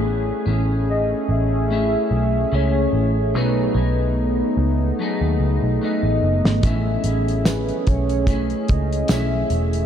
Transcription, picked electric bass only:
X:1
M:4/4
L:1/16
Q:"Swing 16ths" 1/4=73
K:Alyd
V:1 name="Picked electric bass" clef=bass
A,,,2 A,,,4 A,,,4 B,,,2 C,,2 A,,,2 | B,,,2 B,,,4 C,,2 z D,, C,, B,,, z A,,, F,,, G,,, | A,,,2 A,,,4 B,,,4 C,,2 B,,,2 E,,,2 |]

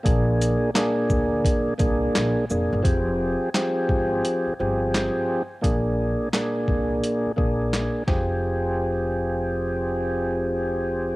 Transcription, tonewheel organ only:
X:1
M:4/4
L:1/8
Q:"Swing 16ths" 1/4=86
K:Fdor
V:1 name="Tonewheel organ"
[B,,B,DA]2 [B,,B,DA]3 [B,,B,DA]2 [B,,B,DA] | [F,CGA]2 [F,CGA]3 [F,CGA]2 z | [B,,B,DA]2 [B,,B,DA]3 [B,,B,DA]2 [F,CGA]- | [F,CGA]8 |]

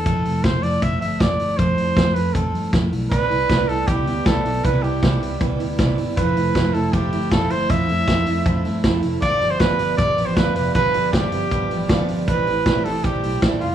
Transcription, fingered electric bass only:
X:1
M:4/4
L:1/8
Q:1/4=157
K:Flyd
V:1 name="Fingered electric bass" clef=bass
F,,, F,,, F,,, F,,, F,,, G,,, F,,, G,,, | F,, F,, F,, F,, F,, G,, F,, B,,, | C,, C,, C,, C,, C,, D,, C,, B,,, | C,, C,, C,, C,, C,, D,, C,, G,,, |
F,,, F,,, F,,, F,,, F,,, G,,, F,,, G,,, | F,, F,, F,, F,, F,, G,, F,, F,,, | G,,, G,,, G,,, G,,, G,,, A,,, G,,, F,,, | G,,, G,,, G,,, G,,, G,,, A,,, G,,, G,,, |
A,,, A,,, A,,, A,,, A,,, B,,, A,,, F,,, |]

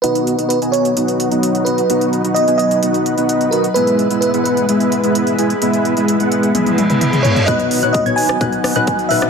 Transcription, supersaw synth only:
X:1
M:4/4
L:1/16
Q:1/4=129
K:B
V:1 name="Supersaw synth"
[B,DFdf]3 [B,DFdf]2 [B,DFdg]3 [B,DFdf]3 [B,DFdf]3 [B,DFdf] z | [B,DFdf]3 [B,DFdf]2 [B,DFdg]3 [B,DFdf]3 [B,DFdf]3 [B,DFdf] z | [G,B,EBe]3 [G,B,EBe]2 [G,B,EBf]3 [G,B,EBe]3 [G,B,EBe]3 [G,B,EBg] z | [G,B,EBe]3 [G,B,EBe]2 [G,B,EBf]3 [G,B,EBe]3 [G,B,EBe]3 [G,B,EBg] z |
[B,DFf]3 [B,DFdf]2 [B,DFdg]3 [B,DFdf]3 [B,DFdf]3 [B,DFdf] z |]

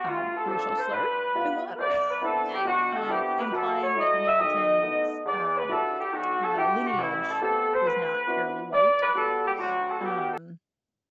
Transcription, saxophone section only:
X:1
M:4/4
L:1/8
Q:"Swing" 1/4=138
K:G
V:1 name="Saxophone section"
=F A A c B3 z | d B A G F A G B | A ^c _e =e ^d3 z | d B A G F A G F |
E A A c B3 z | d B A G F A G A |]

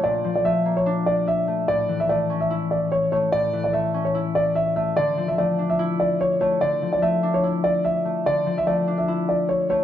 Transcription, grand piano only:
X:1
M:4/4
L:1/16
Q:1/4=146
K:Dm
V:1 name="Grand piano"
d3 d e3 ^c z2 d2 e4 | d3 e d3 e z2 d2 ^c2 c2 | d3 d e3 ^c z2 d2 e2 e2 | d3 e d3 e z2 d2 ^c2 c2 |
d3 d e3 ^c z2 d2 e4 | d3 e d3 e z2 d2 ^c2 c2 |]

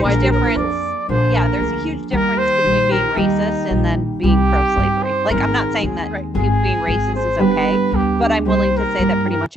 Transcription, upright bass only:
X:1
M:2/4
L:1/8
Q:1/4=114
K:Eb
V:1 name="Upright bass" clef=bass
B,,,2 F,,2 | B,,,2 D,,2 | E,,2 B,,,2 | E,,2 B,,,2 |
[K:Cm] C,,2 G,,2 | A,,,2 E,,2 | A,,,2 A,,,2 | G,,,2 D,,2 |
C,,2 G,,2 |]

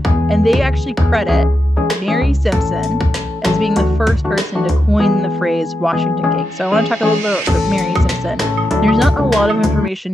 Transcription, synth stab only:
X:1
M:4/4
L:1/16
Q:"Swing 16ths" 1/4=97
K:A
V:1 name="Synth stab"
[E,G,B,G]6 [E,G,B,G]2 [E,G,CG] z2 [E,G,CG] z [E,G,CG] z2 | [E,A,CA]6 [E,A,CA]2 [E,A,DF] z2 [E,A,DF] z [E,A,DF] z2 | [E,G,B,G]6 [E,G,B,G]2 [E,G,CG] z2 [E,G,CG] z [E,G,CG] z2 | [E,A,CA]6 [E,A,CA]2 [F,DEA]6- [F,DEA] z |]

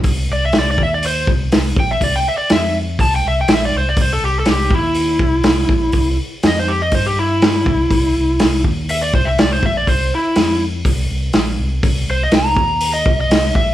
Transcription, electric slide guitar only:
X:1
M:4/4
L:1/16
Q:1/4=122
K:Cmix
V:1 name="Electric slide guitar"
z2 d e d d e d c2 z4 g e | d g e d e2 z2 a g e g e d c d | c A G A G2 E8- E2- | E2 z2 _e c G e c G =E6- |
E6 z2 e d c e d c e d | c2 E4 z8 z2 | z2 c _e g b4 e2 e3 =e2 |]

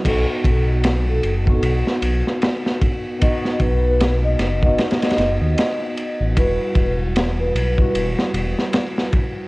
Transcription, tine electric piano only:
X:1
M:4/4
L:1/16
Q:"Swing 16ths" 1/4=76
K:Bphr
V:1 name="Tine electric piano"
[B,^DF]6- [B,DF] [B,DF]8- [B,DF] | [B,^DF]6- [B,DF] [B,DF]8- [B,DF] | [G,EF]6- [G,EF] [G,EF]8- [G,EF] |]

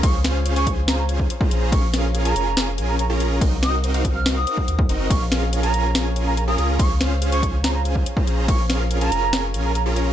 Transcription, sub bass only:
X:1
M:4/4
L:1/8
Q:1/4=142
K:Bbm
V:1 name="Sub bass" clef=bass
D,,6 z B,,,- | B,,,3 F,,,2 B,,,3 | C,,4- C,, z E,, G,,, | B,,,6- B,,, D,,- |
D,,6 z B,,,- | B,,,3 F,,,2 B,,,3 |]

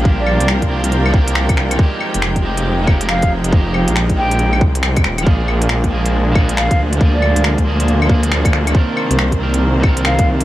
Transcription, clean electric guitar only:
X:1
M:4/4
L:1/8
Q:"Swing 16ths" 1/4=138
K:Fdor
V:1 name="Clean electric guitar"
[F,B,DG]3 [F,B,DG]2 [F,B,DG]3 | [F,A,EG]3 [F,A,EG]2 [F,A,EG]3 | [F,A,EG]3 [F,A,EG]2 z3 | [F,B,DA]3 [F,B,DA]2 [F,B,DA]3 |
[F,B,DA]3 [F,B,DA]2 [F,B,DA]3 | [E,CDB]3 [E,CDB]2 [E,CDB]3 |]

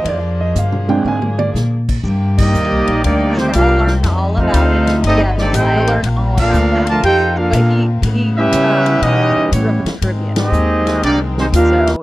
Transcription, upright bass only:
X:1
M:4/4
L:1/8
Q:"Swing" 1/4=120
K:Bbmix
V:1 name="Upright bass" clef=bass
F,,2 G,,2 A,,2 B,,2 | [K:Cm] G,,2 (3E,, C,, B,,, D,,2 C,,2 | F,,2 D,,2 G,,,2 =A,,,2 | B,,,2 D,,2 F,,2 B,,2 |
=A,,2 ^C,2 =B,, z A,, z | A,,2 E,,2 C,,2 E,,2 |]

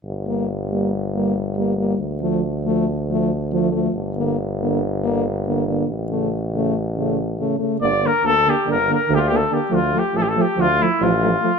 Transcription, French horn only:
X:1
M:9/8
L:1/8
Q:3/8=93
K:Gm
V:1 name="French horn"
z B, z B, z B, z B, B, | z A, z A, z A, z A, A, | z B, z B, z B, z B, B, | z A, z A, z A, z A, A, |
B, B, B, B, B, B, B, B, B, | A, A, A, A, A, A, A, A, A, |]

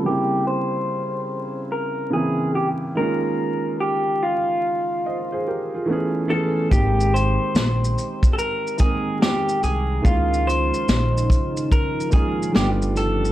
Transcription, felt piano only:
X:1
M:4/4
L:1/16
Q:"Swing 16ths" 1/4=72
K:Ab
V:1 name="Felt piano"
z16 | z8 [ce] [Ac] [GB] [FA]2 z3 | z16 | z16 |]
V:2 name="Felt piano"
[D,G,B,C=E]4- [D,G,B,CE] z4 z [D,=E,B,CE]2 z2 [_E,A,B,DF]2- | [E,A,B,DF]4 z8 [=E,=A,=B,^C^G]2 [E,A,B,CG]2 | [E,A,B,CG]4- [E,A,B,CG] z4 z [E,A,B,CB]4 z2 | [E,A,B,D_F=F]4- [E,A,B,D_F=F] z4 z [E,A,B,DF]2 [G,=A,=B,=DF]4 |]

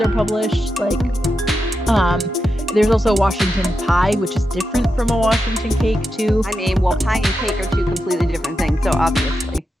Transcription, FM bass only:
X:1
M:4/4
L:1/16
Q:"Swing 16ths" 1/4=125
K:Fm
V:1 name="FM bass" clef=bass
F,,, z6 F,,, F,,,6 C,, C,, | F,,, z6 F,,, z E,,, C,, z2 F,,, E,,, z | F,,, z6 F,,, F,,,6 C,, C,, | F,,, z6 F,,, A,,,2 B,,, F,,,4- F,,, |
F,,, z6 F,,, F,,,6 C,, C,, |]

